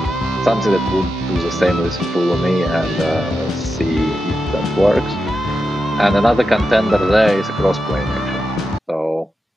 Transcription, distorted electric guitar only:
Already playing: C3
0.21 G3 C4
0.36 C3 G3 C4
0.53 muted distorted electric guitar stroke
0.69 C3 G3 C4
0.85 G3 C4
1.02 C3 G3 C4
1.35 C3 G3 C4
1.84 G3 C4
2.00 C3 G3 C4
2.32 C3 G3 C4
2.50 muted distorted electric guitar stroke
2.82 G3 C4
2.98 C3 G3 C4
3.15 muted distorted electric guitar stroke
3.31 C3 G3 C4
3.46 G3 C4
3.63 C3 G3 C4
3.96 D2 A2 D3
4.46 A2 D3
4.63 D2 A2 D3
4.96 D2 A2 D3
5.13 muted distorted electric guitar stroke
5.45 A2 D3
5.61 D2 A2 D3
5.78 muted distorted electric guitar stroke
5.93 D2 A2 D3
6.09 A2 D3
6.25 D2 A2 D3
6.59 D2 A2 D3
7.08 A2 D3
7.25 D2 A2 D3
7.57 D2 A2 D3
7.75 muted distorted electric guitar stroke
8.07 A2 D3
8.23 D2 A2 D3
8.40 muted distorted electric guitar stroke
8.56 D2 A2 D3
8.73 A2 D3

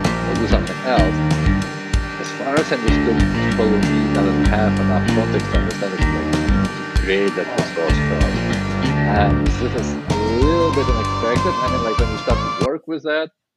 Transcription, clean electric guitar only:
0.05 A#2
0.37 G2
0.50 G2
0.66 muted clean electric guitar stroke
0.97 D#3
1.44 G2
2.87 D3
3.18 G2
3.35 A#2
3.48 G2
3.81 D3
4.44 G2
5.06 A#2
5.37 G2
5.53 G2
5.68 muted clean electric guitar stroke
5.99 D#3
6.47 G2
7.88 D3
8.21 G2
8.34 A#2
8.50 G2
8.83 D3

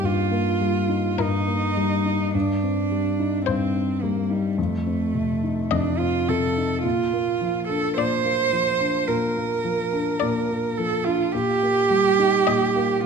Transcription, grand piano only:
Already playing: G2 G3 A#3 D#4
0.03 G2
0.31 A#3
0.61 G3
0.89 D#4
1.18 G2
1.48 A#3
1.77 G3
2.06 D#4
2.35 G2
2.63 C4
2.91 G3
3.19 D#4
3.48 G2
3.76 C4
4.03 G3
4.30 D#4
4.58 F2
4.87 C4
5.14 C3
5.44 D#4
5.71 F2
6.00 C4
6.29 C3
6.58 D#4
6.84 A#2
7.13 A#3
7.41 F3
7.70 D4
7.97 A#2
8.25 A#3
8.53 F3
8.80 D4
9.08 A#2
9.37 A#3
9.64 F3
9.93 D4
10.22 A#2
10.51 A#3
10.79 F3
11.06 D4
11.35 A#2
11.63 A#3
11.90 G3
12.19 D#4
12.48 A#2
12.76 A#3

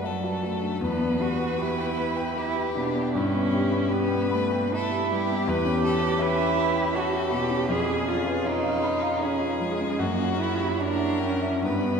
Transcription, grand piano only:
Already playing: F#2 D4 F#4 A4 D5 F#5 A5
0.04 D5
0.24 F#4
0.43 F#3
0.61 D4
0.81 E2
1.00 B3
1.19 G4
1.39 B4
1.58 G4
1.78 G5
1.97 B5
2.17 G5
2.36 B4
2.56 G4
2.77 B2
2.95 B3
3.15 G2
3.34 B3
3.53 G4
3.71 B4
3.90 G4
4.08 G5
4.31 B5
4.52 G5
4.72 B4
4.91 G4
5.11 G3
5.30 B3
5.48 E2
5.65 C#4
5.84 G4
6.01 B4
6.19 C#5
6.36 G5
6.57 B5
6.76 G5
6.94 C#5
7.13 G4
7.32 B2
7.51 C#4
7.69 F2
7.89 C#4
8.08 F4
8.26 B4
8.45 C#5
8.63 F5
8.83 B5
9.02 F5
9.21 C#5
9.40 F4
9.60 F3
9.81 C#4
9.99 F#2
10.20 C#4
10.37 E4
10.57 G4
10.77 C#5
10.98 E5
11.20 G5
11.42 E5
11.62 G2
11.84 B3

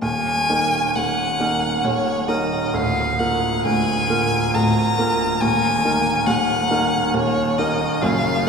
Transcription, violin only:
0.03 G#5
0.95 F#5
1.84 C#5
2.28 D#5
2.74 F5
3.19 F#5
3.65 G#5
4.54 A#5
5.41 G#5
6.26 F#5
7.14 C#5
7.58 D#5
8.02 F5

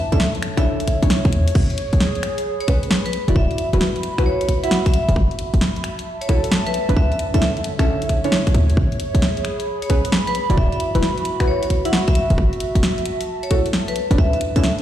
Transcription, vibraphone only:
0.12 E5
0.57 E5
2.60 C#5
3.06 B4
3.36 E5
3.51 E5
4.26 C#5
4.41 C#5
4.64 F#5
4.86 E5
4.94 E5
6.21 C#5
6.67 B4
6.96 E5
7.11 E5
7.34 E5
7.79 E5
9.82 C#5
10.27 B4
10.58 E5
10.72 E5
11.48 C#5
11.63 C#5
11.85 F#5
12.08 E5
12.15 E5
13.43 C#5
13.88 B4
14.18 E5
14.33 E5
14.56 E5

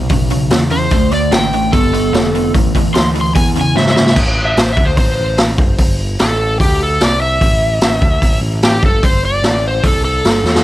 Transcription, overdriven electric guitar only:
0.10 E2 C#3
0.31 E2 C#3
0.51 E2 C#3
0.71 E2 C#3
0.92 D3 A3
1.12 D3 A3
1.32 D3 A3
1.54 D3 A3
1.73 D3 B3
1.93 D3 B3
2.13 D3 B3
2.35 D3 B3
2.54 A2 E3
2.75 A2 E3
2.94 A2 E3
3.14 A2 E3
3.35 E2 B2
3.56 E2 C#3
3.76 E2 C#3
3.97 E2 C#3

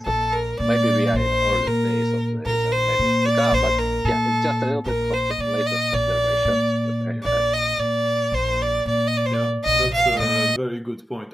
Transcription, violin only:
0.06 A4
0.33 A#4
0.60 D5
1.06 D5
1.16 C5
1.68 A#4
2.46 A#4
2.72 C5
3.25 D5
3.54 C5
3.79 A#4
4.05 A4
4.86 A#4
5.14 C5
5.31 D#5
5.40 D5
5.67 D#5
5.94 D5
7.23 D5
7.54 D#5
7.79 D5
8.34 C5
8.62 D5
8.88 D5
9.08 D#5
9.17 D5
9.26 C5
9.34 D5
9.64 D#5
9.94 F5
10.20 D#5

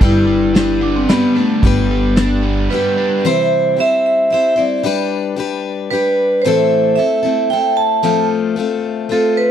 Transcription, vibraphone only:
0.05 E4
0.83 D4
0.96 C4
1.09 B3
1.36 A3
1.64 B3
2.70 B4
3.26 C5
3.80 E5
4.06 E5
4.33 E5
4.58 D5
5.91 B4
6.42 C5
6.96 E5
7.50 G5
7.77 A5
9.12 A4
9.37 B4

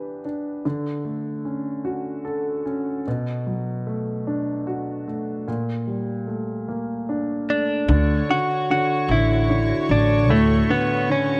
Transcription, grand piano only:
Already playing: E3 B3 D4 G4 B4
0.25 D4
0.65 D3
1.05 A3
1.45 C#4
1.85 F#4
2.25 A4
2.66 C#4
3.08 B2
3.47 F#3
3.87 A3
4.27 D4
4.67 F#4
5.07 A3
5.48 A#2
5.87 G3
6.27 A3
6.68 A#3
7.09 D4
7.50 A3
7.89 D3
8.30 D3
8.70 D3
9.12 D3
9.50 D3
9.90 D3
10.29 A2
10.70 D3
11.09 D3

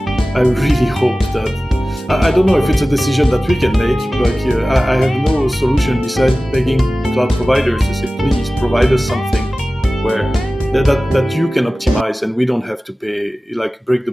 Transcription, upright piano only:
Already playing: G2 G3 A#3 D4 G4
0.06 G3 A#3 D4 G4
0.56 G3 A#3 D4 F4
1.71 G2 G3 C4 E4 G4
2.09 G3 C4 E4 G4
2.59 G3 C4 E4 A4
2.98 G3 C4 E4 G4
3.74 G#2 G#3 C4 D#4 G#4
4.12 G#3 C4 D#4 G#4
4.63 G#3 C4 D#4 C5
5.77 A2 A3 C4 F4 A4
6.15 A3 C4 F4 G4
6.66 A3 C4 F4 A4
7.04 A3 C4 F4 G4
7.80 G2 G3 A#3 D4 G4
8.19 G3 A#3 D4 A#4
8.70 G3 A#3 D4 G4
9.84 G2 G3 C4 E4 G4
10.21 G3 C4 E4 G4
10.73 G3 C4 E4 A4
11.10 G3 C4 E4 G4
11.87 C3 G3 C4 F4 G4 C5

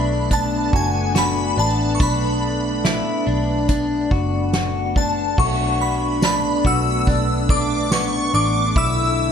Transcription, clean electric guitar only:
Already playing: D4
0.31 D4
0.73 F#4
1.15 F#4
1.58 D4
2.00 D4
2.85 E4
3.27 D4
3.69 D4
4.11 F#4
4.54 F#4
4.96 D4
5.38 F#4
6.23 D4
6.66 F#4
7.08 D4
7.50 D4
7.92 B3
8.34 D4
8.76 E4

